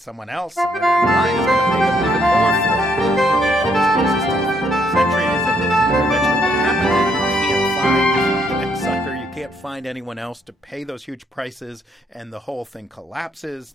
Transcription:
0.57 bandoneon F4 F5
0.74 bandoneon G4 G5
0.82 bandoneon F4 F5
1.02 grand piano F2 C3 F3 G3 A3 F4, bandoneon A3 F4 G4, violin F5
1.06 bandoneon A4 A5
1.23 bandoneon A#4 A#5
1.28 violin A5
1.34 grand piano C2 C3 G3 A3 F4, bandoneon A3 F4 G4, violin G5
1.47 bandoneon C5 C6
1.67 grand piano F2 C3 F3 G3 A3 F4, bandoneon A3 F4 G4
1.71 bandoneon A4 A5
1.80 bandoneon G4 G5
1.89 grand piano B1 C2
1.96 grand piano C#2
2.00 grand piano D2 D3 F3 A3 F4, bandoneon A3 D4 F4 A5, violin A5
2.05 bandoneon A4
2.13 bandoneon G4 G5
2.21 bandoneon F4 F5
2.32 grand piano A1 A2 D3 F3 A3 F4, bandoneon A3 D4 F4
2.53 bandoneon G4 G5
2.64 grand piano D2 D3 F3 A3 F4, bandoneon A3 D4 F4
2.69 bandoneon A4 A5
2.78 bandoneon G4 G5
2.97 grand piano G1 G2 D3 G3 A#3 G4, bandoneon A#3 D4 G4 A#4 A#5, violin G5
3.17 bandoneon C5 C6
3.30 grand piano D2 D3 G3 A#3 G4, bandoneon A#3 D4 G4
3.41 bandoneon D5 D6
3.63 grand piano G1 G2 D3 G3 A#3 G4, bandoneon A#3 D4 G4 A#4 A#5
3.74 bandoneon A4 A5
3.94 grand piano C2 C3 E3 G3 C4 G4, bandoneon C4 E4 G4 A#4 A#5, violin G5
4.05 bandoneon A4 A5
4.13 bandoneon G4 G5
4.22 bandoneon F5
4.27 grand piano G1 G2 E3 G3 C4 G4, bandoneon C4 E4 G4 G5
4.47 bandoneon G4 G5
4.61 grand piano C2 C3 E3 G3 C4 G4, bandoneon C4 E4 G4 A#4 A#5
4.71 bandoneon A4 A5
4.93 grand piano F2 F3 A3 C4 A4, bandoneon C4 F4 A4 C5 C6, violin A5
5.12 bandoneon D5 D6
5.25 grand piano C2 C3 F3 A3 C4 A4, bandoneon C4 F4 A4
5.45 bandoneon A4 A5
5.56 grand piano F2 F3 A3 C4 A4, bandoneon C4 F4 A4
5.61 bandoneon A#4 A#5
5.69 bandoneon A4 A5
5.78 grand piano B1 C2
5.86 grand piano C#2 D2 D3 A3 C4 F#4, violin A5
5.90 bandoneon C4 D4 F#4 C5 C6
6.10 bandoneon D5 D6
6.21 grand piano A1 A2 D3 A3 C4 F#4, bandoneon C4 D4 F#4
6.42 bandoneon F#4 F#5
6.52 grand piano D2 D3 A3 C4 F#4, bandoneon C4 D4 F#4
6.66 bandoneon G4 G5
6.74 grand piano E2 F2
6.81 grand piano G1 F#2 G2 D3 G3 B3 G4, violin B5
6.86 bandoneon B3 D4 F4 G4
6.91 bandoneon F5
7.06 bandoneon G4 G5
7.14 grand piano D2 D3 G3, bandoneon A4 A5
7.18 grand piano B3 G4, bandoneon B3 D4 G4
7.22 bandoneon G4 G5
7.49 grand piano G1 G2 D3 G3 B3 G4, bandoneon B3 D4 G4
7.83 grand piano C2 C3 F3 G3 C4 G4, bandoneon C4 F4 G4, violin C6
8.15 grand piano G1 G2 F3 G3 C4 G4, bandoneon C4 F4 G4, violin F5
8.49 grand piano C2 C3 E3 G3 C4 G4, bandoneon C4 E4 G4, violin G5
8.82 grand piano F2 A3 C4 F4, bandoneon C4 F4 A4 F5, violin A5

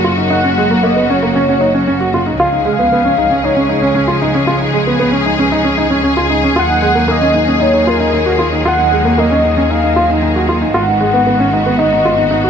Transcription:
Already playing: double bass section F#1, string section C#3 F#3 A#3 F#4
0.04 grand piano F4
0.18 grand piano D#4
0.30 grand piano D#4, soft synth lead F#5
0.44 grand piano C#4
0.58 grand piano G#3
0.71 grand piano A#3
0.83 grand piano A#3, soft synth lead D#5
0.96 grand piano B3
1.10 grand piano C#4, soft synth lead C#5
1.23 grand piano A#3
1.35 grand piano C#4
1.49 grand piano C#4
1.61 grand piano D#4
1.74 grand piano C#4
1.87 grand piano C#4
2.01 grand piano F#4
2.14 grand piano F4
2.26 grand piano D#4
2.39 double bass section C#2, string section C#3 F3 G#3 G#4, grand piano F4, soft synth lead F5
2.53 grand piano D#4
2.65 grand piano G#3
2.79 grand piano B3
2.92 grand piano B3
3.05 grand piano C#4
3.18 grand piano D#4
3.31 grand piano C#4
3.43 grand piano D#4, soft synth lead C#5
3.57 grand piano C#4
3.69 grand piano D#4
3.82 grand piano C#4
3.95 grand piano C#4
4.08 grand piano F4
4.22 grand piano D#4
4.35 grand piano C#4
4.47 grand piano F4
4.61 grand piano D#4
4.74 grand piano G#3
4.87 grand piano B3
4.99 grand piano B3
5.12 grand piano C#4
5.26 grand piano D#4
5.39 grand piano C#4
5.52 grand piano D#4
5.64 grand piano C#4
5.78 grand piano D#4
5.90 grand piano C#4
6.03 grand piano C#4
6.17 grand piano F4
6.30 grand piano D#4
6.44 grand piano C#4
6.56 double bass section D#2, string section D#3 F#3 A#3, grand piano F4, soft synth lead F#5
6.70 grand piano D#4
6.82 grand piano G#3
6.95 grand piano A#3
7.08 grand piano A#3, soft synth lead D#5
7.22 grand piano C#4
7.34 grand piano D#4
7.47 grand piano C#4
7.60 grand piano D#4, soft synth lead C#5
7.74 grand piano D#4
7.87 grand piano F4, soft synth lead A#4
8.00 grand piano D#4
8.13 grand piano D#4
8.26 grand piano F#4
8.39 grand piano F4
8.52 grand piano D#4
8.65 grand piano F4, soft synth lead F#5
8.79 grand piano D#4
8.92 grand piano G#3
9.05 grand piano A#3
9.18 grand piano A#3, soft synth lead D#5
9.31 grand piano C#4
9.44 grand piano D#4
9.57 grand piano C#4
9.70 grand piano D#4, soft synth lead F5
9.84 grand piano D#4
9.96 grand piano F4
10.10 grand piano D#4
10.22 grand piano D#4
10.36 grand piano F#4
10.49 grand piano F4
10.62 grand piano D#4
10.73 double bass section G#1, string section G#3 B3 F#4, grand piano F4, soft synth lead F#5
10.88 grand piano D#4
11.01 grand piano G#3
11.14 grand piano B3
11.27 grand piano B3
11.40 grand piano C#4
11.53 grand piano D#4
11.66 grand piano B3
11.77 grand piano D#4, soft synth lead D#5
11.93 grand piano D#4
12.05 grand piano F4
12.18 grand piano D#4
12.31 grand piano D#4
12.44 grand piano F#4

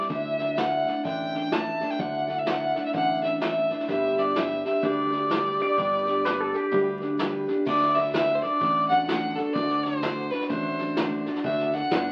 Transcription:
0.01 snare
0.09 fingered electric bass D2, steel-string acoustic guitar D3 A3 D4 E4 A4, fiddle E5, kick, snare
0.39 steel-string acoustic guitar D4 E4 A4, snare
0.57 steel-string acoustic guitar A3 D4 E4 A4, fiddle F#5, snare, hi-hat pedal
0.86 steel-string acoustic guitar D4 E4 A4, snare
1.04 fingered electric bass A1, steel-string acoustic guitar D3 A3 D4 E4 A4, fiddle G5, kick, snare
1.33 steel-string acoustic guitar D4 E4 A4, snare
1.51 steel-string acoustic guitar A3 D4 E4 A4, fiddle A5, snare, hi-hat pedal
1.81 steel-string acoustic guitar D4 E4 A4, snare
1.90 fiddle G5, snare
1.99 fingered electric bass D2, steel-string acoustic guitar D3 A3 D4 E4 A4, fiddle F#5, kick, snare
2.28 steel-string acoustic guitar D4 E4 A4, snare
2.39 fiddle E5
2.46 steel-string acoustic guitar A3 D4 E4 A4, fiddle F#5, snare, hi-hat pedal
2.75 steel-string acoustic guitar D4 E4 A4, snare
2.86 fiddle E5
2.93 fingered electric bass A1, steel-string acoustic guitar D3 A3 D4 E4 A4, fiddle F#5, kick, snare
3.22 steel-string acoustic guitar D4 E4 A4, fiddle E5, snare
3.40 steel-string acoustic guitar A3 D4 E4 A4, fiddle E5, snare, hi-hat pedal
3.69 steel-string acoustic guitar D4 E4 A4, snare
3.80 snare
3.87 fingered electric bass G1, steel-string acoustic guitar G3 D4 G4 B4, fiddle E5, kick, snare
4.16 steel-string acoustic guitar D4 G4 B4, fiddle D5, snare
4.35 steel-string acoustic guitar G3 D4 G4 B4, fiddle E5, snare, hi-hat pedal
4.64 steel-string acoustic guitar D4 G4 B4, fiddle E5, snare
4.82 fingered electric bass D2, steel-string acoustic guitar G3 D4 G4 B4, fiddle D5, kick, snare
5.11 steel-string acoustic guitar D4 G4 B4, snare
5.29 steel-string acoustic guitar G3 D4 G4 B4, snare, hi-hat pedal
5.58 steel-string acoustic guitar D4 G4 B4, pedal steel guitar D5, snare
5.76 fingered electric bass G1, steel-string acoustic guitar G3 D4 G4 B4, kick, snare
6.05 steel-string acoustic guitar D4 G4 B4, snare
6.24 steel-string acoustic guitar G3 D4 B4, snare, hi-hat pedal
6.40 pedal steel guitar A4
6.53 steel-string acoustic guitar D4 G4 B4, snare
6.71 fingered electric bass D2, steel-string acoustic guitar G3 D4 G4 B4, kick, snare
7.00 steel-string acoustic guitar D4 G4 B4, snare
7.18 steel-string acoustic guitar G3 D4 G4 B4, snare, hi-hat pedal
7.47 steel-string acoustic guitar D4 G4 B4, snare
7.65 fingered electric bass D2, steel-string acoustic guitar D3 A3 D4 F#4 A4, fiddle D5, kick, snare, crash
7.82 snare
7.95 steel-string acoustic guitar D4 F#4 A4, fiddle E5, snare
8.13 steel-string acoustic guitar D3 A3 D4 F#4 A4, fiddle E5, kick, snare, hi-hat pedal
8.35 fiddle C5
8.42 steel-string acoustic guitar D4 F#4 A4, fiddle D5, snare
8.61 fingered electric bass A1, steel-string acoustic guitar A3 D4 F#4 A4, kick, snare
8.88 steel-string acoustic guitar D4 F#4 A4, fiddle F#5, snare
9.06 steel-string acoustic guitar D3 A3 D4 F#4 A4, fiddle F#5, kick, snare, hi-hat pedal
9.35 steel-string acoustic guitar D4 F#4 A4, fiddle A4, snare
9.53 fingered electric bass D2, steel-string acoustic guitar D3 A3 D4 F#4 A4, fiddle D5, kick, snare
9.70 snare
9.84 steel-string acoustic guitar D4 F#4 A4, fiddle C5, snare
10.02 steel-string acoustic guitar D3 A3 D4 F#4 A4, kick, snare, hi-hat pedal
10.30 steel-string acoustic guitar D4 F#4 A4, fiddle B4, snare
10.41 snare
10.49 fingered electric bass A1, steel-string acoustic guitar A3 D4 F#4 A4, fiddle C5, kick, snare
10.79 steel-string acoustic guitar D4 F#4 A4, snare
10.97 steel-string acoustic guitar D3 A3 D4 F#4 A4, kick, snare, hi-hat pedal
11.26 steel-string acoustic guitar D4 F#4 A4, snare
11.35 snare
11.44 fingered electric bass D2, steel-string acoustic guitar D3 A3 D4 F#4 A4, fiddle E5, kick, snare
11.59 snare
11.66 fiddle E5
11.73 steel-string acoustic guitar D4 F#4 A4, fiddle F#5, snare
11.91 fingered electric bass G1, steel-string acoustic guitar D3 A3 D4 F#4 A4, kick, snare, hi-hat pedal

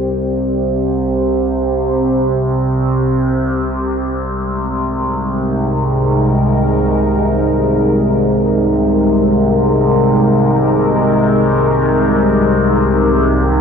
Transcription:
Already playing: synth drone C2 C3, ambient pad C4 G4 C5
4.04 ambient pad G#3
4.36 ambient pad D#4
4.54 ambient pad A#4

